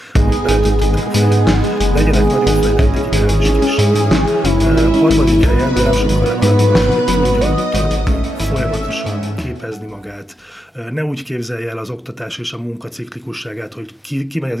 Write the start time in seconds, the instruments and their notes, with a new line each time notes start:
0.15 detuned saw bass G#1, synth arpeggio sound G#3, clean electric guitar G#3, analog synth pad G#3 B3, analog polysynth B3 D#4 G#4 D#5, soft synth lead G#4, string machine G#4, kick, closed hi-hat
0.32 clean electric guitar G#3, closed hi-hat
0.48 detuned saw bass G#1, synth arpeggio sound D#4, clean electric guitar D#4, closed hi-hat
0.65 detuned saw bass G#1, synth arpeggio sound G#3, clean electric guitar D#4, closed hi-hat
0.81 detuned saw bass G#1, synth arpeggio sound G#4, closed hi-hat
0.97 synth arpeggio sound G#3, clean electric guitar G#3, closed hi-hat
1.14 detuned saw bass G#2, synth arpeggio sound G#3, analog polysynth B3 D#4 G#4 F#5, soft synth lead G#4, string machine G#4, clean electric guitar G#4, closed hi-hat
1.31 detuned saw bass G#2, clean electric guitar D#4, closed hi-hat
1.47 detuned saw bass G#1, clean electric guitar G#3, synth arpeggio sound D#4, snare, closed hi-hat
1.64 synth arpeggio sound G#3, closed hi-hat
1.80 detuned saw bass F#1, clean electric guitar G#3, synth arpeggio sound G#4, closed hi-hat
1.97 detuned saw bass G#1, synth arpeggio sound G#3, clean electric guitar D#4, closed hi-hat
2.13 detuned saw bass G#1, synth arpeggio sound G#3, clean electric guitar D#4, soft synth lead G#4, string machine G#4, closed hi-hat
2.30 clean electric guitar G#3, closed hi-hat
2.46 detuned saw bass G#1, clean electric guitar B3, synth arpeggio sound D#4, closed hi-hat
2.62 detuned saw bass G#1, synth arpeggio sound G#3, closed hi-hat
2.79 detuned saw bass G#1, analog synth pad E3 C#4, analog polysynth C#4 E4 G#4 D#5, clean electric guitar C#4, synth arpeggio sound E4, kick, closed hi-hat
2.96 synth arpeggio sound G#3, clean electric guitar C#4, closed hi-hat
3.12 detuned saw bass G#1, synth arpeggio sound G#3, soft synth lead G#4, clean electric guitar G#4, string machine G#4, closed hi-hat
3.29 detuned saw bass G#1, clean electric guitar G#4, closed hi-hat
3.45 detuned saw bass G#1, synth arpeggio sound D#4, closed hi-hat
3.62 synth arpeggio sound G#3, clean electric guitar C#4, closed hi-hat
3.78 detuned saw bass G#2, analog polysynth C#4 E4 G#4 E5, synth arpeggio sound E4, clean electric guitar C#5, closed hi-hat
3.95 detuned saw bass G#2, synth arpeggio sound G#3, clean electric guitar G#4, closed hi-hat
4.11 detuned saw bass G#1, synth arpeggio sound G#3, clean electric guitar C#4, snare, closed hi-hat
4.27 closed hi-hat
4.44 detuned saw bass F#1, clean electric guitar C#4, synth arpeggio sound D#4, soft synth lead E4, string machine E4, closed hi-hat
4.60 detuned saw bass G#1, synth arpeggio sound G#3, clean electric guitar G#4, closed hi-hat
4.77 detuned saw bass G#1, synth arpeggio sound E4, clean electric guitar G#4, closed hi-hat
4.93 synth arpeggio sound G#3, clean electric guitar C#4, closed hi-hat
5.10 detuned saw bass G#1, synth arpeggio sound G#3, clean electric guitar E4, closed hi-hat
5.26 detuned saw bass G#1, closed hi-hat
5.43 detuned saw bass G#1, analog synth pad F#3 B3, clean electric guitar B3, analog polysynth B3 D#4 F#4 D#5, synth arpeggio sound D#4, soft synth lead B4, string machine B4, kick, closed hi-hat
5.59 synth arpeggio sound F#3, clean electric guitar B3, closed hi-hat
5.76 detuned saw bass G#1, clean electric guitar F#4, synth arpeggio sound F#4, closed hi-hat
5.92 detuned saw bass G#1, synth arpeggio sound F#3, clean electric guitar F#4, closed hi-hat
6.09 detuned saw bass G#1, synth arpeggio sound F#3, closed hi-hat
6.25 clean electric guitar B3, closed hi-hat
6.42 detuned saw bass G#2, analog polysynth B3 D#4 F#4 F#5, synth arpeggio sound D#4, clean electric guitar B4, string machine B4, soft synth lead B4, closed hi-hat
6.58 detuned saw bass G#2, synth arpeggio sound F#3, clean electric guitar F#4, closed hi-hat
6.75 detuned saw bass G#1, clean electric guitar B3, synth arpeggio sound F#4, snare, closed hi-hat
6.91 synth arpeggio sound F#3, closed hi-hat
7.07 detuned saw bass F#1, synth arpeggio sound F#3, clean electric guitar B3, closed hi-hat
7.24 detuned saw bass G#1, clean electric guitar F#4, closed hi-hat
7.41 detuned saw bass G#1, synth arpeggio sound D#4, clean electric guitar F#4, string machine D#5, soft synth lead D#5, closed hi-hat
7.57 synth arpeggio sound F#3, clean electric guitar B3, closed hi-hat
7.74 detuned saw bass G#1, clean electric guitar D#4, synth arpeggio sound F#4, closed hi-hat
7.90 detuned saw bass G#1, synth arpeggio sound F#3, closed hi-hat
8.07 detuned saw bass G#1, analog synth pad E3 A3 C#4, synth arpeggio sound A3, clean electric guitar A3, analog polysynth C#4 E4 A4 E5, kick, closed hi-hat
8.23 clean electric guitar A3, closed hi-hat
8.39 detuned saw bass G#1, synth arpeggio sound E4, clean electric guitar E4, soft synth lead E5, string machine E5, closed hi-hat
8.56 detuned saw bass G#1, synth arpeggio sound A3, clean electric guitar E4, closed hi-hat
8.73 detuned saw bass G#1, synth arpeggio sound A4, closed hi-hat
8.89 synth arpeggio sound A3, clean electric guitar A3, closed hi-hat
9.06 detuned saw bass G#2, synth arpeggio sound A3, analog polysynth C#4 E4 A4 F#5, clean electric guitar A4, closed hi-hat
9.22 detuned saw bass G#2, clean electric guitar E4, closed hi-hat
9.38 detuned saw bass D#2, clean electric guitar A3, synth arpeggio sound E4, snare, closed hi-hat
9.55 synth arpeggio sound A3, closed hi-hat
9.71 detuned saw bass G#2, clean electric guitar A3, synth arpeggio sound A4, soft synth lead F#5, string machine F#5, closed hi-hat
9.88 detuned saw bass G#1, synth arpeggio sound A3, clean electric guitar A3, closed hi-hat
10.04 detuned saw bass G#1, synth arpeggio sound A3, clean electric guitar A4, kick, closed hi-hat
10.21 clean electric guitar A3, closed hi-hat
10.38 detuned saw bass F#1, clean electric guitar A3, synth arpeggio sound E4, closed hi-hat
10.54 detuned saw bass G#1, synth arpeggio sound A3, clean electric guitar A3, closed hi-hat